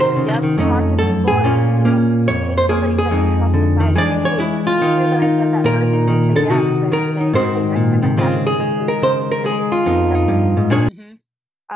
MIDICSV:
0, 0, Header, 1, 2, 480
1, 0, Start_track
1, 0, Key_signature, -5, "minor"
1, 0, Tempo, 422238
1, 1606, Time_signature, 4, 2, 24, 8
1, 12376, End_track
2, 0, Start_track
2, 0, Title_t, "Hollow-body jazz guitar"
2, 0, Program_c, 0, 26
2, 0, Note_on_c, 0, 48, 75
2, 0, Note_on_c, 0, 51, 52
2, 0, Note_on_c, 0, 63, 48
2, 0, Note_on_c, 0, 66, 51
2, 5, Note_on_c, 0, 72, 92
2, 181, Note_on_c, 0, 49, 63
2, 478, Note_off_c, 0, 51, 0
2, 488, Note_off_c, 0, 49, 0
2, 492, Note_on_c, 0, 51, 61
2, 631, Note_off_c, 0, 48, 0
2, 639, Note_off_c, 0, 63, 0
2, 642, Note_off_c, 0, 66, 0
2, 651, Note_off_c, 0, 51, 0
2, 656, Note_on_c, 0, 41, 82
2, 664, Note_on_c, 0, 57, 54
2, 672, Note_on_c, 0, 61, 39
2, 684, Note_on_c, 0, 63, 53
2, 1116, Note_off_c, 0, 72, 0
2, 1121, Note_on_c, 0, 69, 87
2, 1131, Note_off_c, 0, 41, 0
2, 1139, Note_on_c, 0, 42, 58
2, 1439, Note_off_c, 0, 69, 0
2, 1448, Note_off_c, 0, 42, 0
2, 1451, Note_on_c, 0, 68, 97
2, 1472, Note_on_c, 0, 45, 58
2, 1598, Note_off_c, 0, 57, 0
2, 1598, Note_off_c, 0, 61, 0
2, 1606, Note_off_c, 0, 63, 0
2, 1622, Note_off_c, 0, 45, 0
2, 1635, Note_on_c, 0, 46, 68
2, 1643, Note_on_c, 0, 58, 51
2, 1649, Note_on_c, 0, 61, 52
2, 1659, Note_on_c, 0, 65, 54
2, 2090, Note_off_c, 0, 58, 0
2, 2102, Note_off_c, 0, 61, 0
2, 2104, Note_on_c, 0, 58, 62
2, 2116, Note_on_c, 0, 61, 46
2, 2572, Note_off_c, 0, 68, 0
2, 2582, Note_off_c, 0, 46, 0
2, 2591, Note_on_c, 0, 73, 115
2, 2598, Note_on_c, 0, 41, 65
2, 2895, Note_off_c, 0, 73, 0
2, 2928, Note_on_c, 0, 72, 96
2, 3014, Note_off_c, 0, 72, 0
2, 3054, Note_off_c, 0, 58, 0
2, 3055, Note_off_c, 0, 65, 0
2, 3060, Note_on_c, 0, 68, 88
2, 3067, Note_on_c, 0, 58, 61
2, 3242, Note_off_c, 0, 68, 0
2, 3393, Note_on_c, 0, 68, 95
2, 3518, Note_off_c, 0, 58, 0
2, 3522, Note_off_c, 0, 41, 0
2, 3523, Note_off_c, 0, 61, 0
2, 3535, Note_on_c, 0, 41, 74
2, 3541, Note_on_c, 0, 56, 55
2, 3551, Note_on_c, 0, 63, 55
2, 4021, Note_on_c, 0, 50, 65
2, 4318, Note_off_c, 0, 56, 0
2, 4323, Note_on_c, 0, 51, 61
2, 4331, Note_off_c, 0, 50, 0
2, 4481, Note_off_c, 0, 63, 0
2, 4488, Note_off_c, 0, 51, 0
2, 4492, Note_off_c, 0, 41, 0
2, 4496, Note_on_c, 0, 52, 77
2, 4499, Note_on_c, 0, 56, 57
2, 4504, Note_off_c, 0, 68, 0
2, 4510, Note_on_c, 0, 62, 53
2, 4518, Note_on_c, 0, 68, 56
2, 4528, Note_on_c, 0, 74, 115
2, 4824, Note_off_c, 0, 74, 0
2, 4834, Note_on_c, 0, 73, 113
2, 4969, Note_off_c, 0, 56, 0
2, 4977, Note_off_c, 0, 62, 0
2, 4983, Note_on_c, 0, 56, 67
2, 4998, Note_on_c, 0, 64, 88
2, 5179, Note_off_c, 0, 64, 0
2, 5299, Note_off_c, 0, 73, 0
2, 5306, Note_on_c, 0, 65, 96
2, 5433, Note_off_c, 0, 52, 0
2, 5436, Note_off_c, 0, 56, 0
2, 5444, Note_off_c, 0, 68, 0
2, 5472, Note_on_c, 0, 51, 79
2, 5478, Note_on_c, 0, 63, 54
2, 5928, Note_off_c, 0, 63, 0
2, 5933, Note_on_c, 0, 63, 65
2, 6414, Note_on_c, 0, 46, 71
2, 6431, Note_on_c, 0, 70, 112
2, 6735, Note_off_c, 0, 65, 0
2, 6740, Note_off_c, 0, 63, 0
2, 6744, Note_on_c, 0, 63, 43
2, 6893, Note_off_c, 0, 51, 0
2, 6907, Note_on_c, 0, 51, 67
2, 7206, Note_off_c, 0, 46, 0
2, 7213, Note_off_c, 0, 51, 0
2, 7215, Note_off_c, 0, 70, 0
2, 7225, Note_on_c, 0, 50, 69
2, 7233, Note_on_c, 0, 69, 100
2, 7379, Note_off_c, 0, 50, 0
2, 7383, Note_off_c, 0, 69, 0
2, 7385, Note_on_c, 0, 48, 76
2, 7390, Note_on_c, 0, 51, 50
2, 7394, Note_on_c, 0, 66, 83
2, 7397, Note_off_c, 0, 63, 0
2, 7401, Note_on_c, 0, 63, 53
2, 7850, Note_off_c, 0, 51, 0
2, 7857, Note_off_c, 0, 66, 0
2, 7858, Note_off_c, 0, 48, 0
2, 7864, Note_on_c, 0, 51, 69
2, 7880, Note_on_c, 0, 70, 95
2, 8179, Note_off_c, 0, 63, 0
2, 8193, Note_on_c, 0, 63, 46
2, 8323, Note_off_c, 0, 63, 0
2, 8335, Note_off_c, 0, 51, 0
2, 8337, Note_on_c, 0, 44, 83
2, 8344, Note_off_c, 0, 70, 0
2, 8351, Note_on_c, 0, 51, 53
2, 8358, Note_on_c, 0, 60, 53
2, 8360, Note_on_c, 0, 72, 97
2, 8364, Note_on_c, 0, 66, 53
2, 8821, Note_on_c, 0, 46, 63
2, 9118, Note_off_c, 0, 46, 0
2, 9123, Note_on_c, 0, 48, 63
2, 9272, Note_off_c, 0, 44, 0
2, 9283, Note_off_c, 0, 60, 0
2, 9285, Note_off_c, 0, 66, 0
2, 9287, Note_off_c, 0, 48, 0
2, 9292, Note_on_c, 0, 49, 68
2, 9295, Note_on_c, 0, 56, 51
2, 9299, Note_off_c, 0, 72, 0
2, 9303, Note_on_c, 0, 65, 60
2, 9310, Note_on_c, 0, 60, 51
2, 9480, Note_off_c, 0, 65, 0
2, 9614, Note_off_c, 0, 60, 0
2, 9624, Note_on_c, 0, 68, 92
2, 9771, Note_off_c, 0, 56, 0
2, 9775, Note_on_c, 0, 56, 59
2, 10093, Note_off_c, 0, 68, 0
2, 10099, Note_on_c, 0, 70, 86
2, 10242, Note_off_c, 0, 49, 0
2, 10256, Note_on_c, 0, 49, 61
2, 10269, Note_on_c, 0, 72, 107
2, 10570, Note_off_c, 0, 70, 0
2, 10590, Note_on_c, 0, 70, 91
2, 10729, Note_off_c, 0, 56, 0
2, 10734, Note_on_c, 0, 56, 54
2, 10741, Note_off_c, 0, 70, 0
2, 10752, Note_on_c, 0, 68, 82
2, 11044, Note_off_c, 0, 72, 0
2, 11049, Note_on_c, 0, 65, 78
2, 11192, Note_off_c, 0, 49, 0
2, 11209, Note_on_c, 0, 41, 74
2, 11211, Note_off_c, 0, 56, 0
2, 11214, Note_off_c, 0, 51, 0
2, 11216, Note_on_c, 0, 63, 51
2, 11218, Note_on_c, 0, 59, 44
2, 11219, Note_off_c, 0, 68, 0
2, 11524, Note_off_c, 0, 63, 0
2, 11537, Note_on_c, 0, 63, 43
2, 11682, Note_off_c, 0, 41, 0
2, 11687, Note_on_c, 0, 43, 66
2, 12002, Note_off_c, 0, 43, 0
2, 12014, Note_on_c, 0, 44, 61
2, 12150, Note_off_c, 0, 59, 0
2, 12155, Note_off_c, 0, 63, 0
2, 12165, Note_on_c, 0, 46, 75
2, 12170, Note_off_c, 0, 65, 0
2, 12173, Note_off_c, 0, 44, 0
2, 12173, Note_on_c, 0, 58, 54
2, 12179, Note_on_c, 0, 62, 59
2, 12188, Note_on_c, 0, 68, 53
2, 12191, Note_on_c, 0, 73, 73
2, 12376, Note_off_c, 0, 46, 0
2, 12376, Note_off_c, 0, 58, 0
2, 12376, Note_off_c, 0, 62, 0
2, 12376, Note_off_c, 0, 68, 0
2, 12376, Note_off_c, 0, 73, 0
2, 12376, End_track
0, 0, End_of_file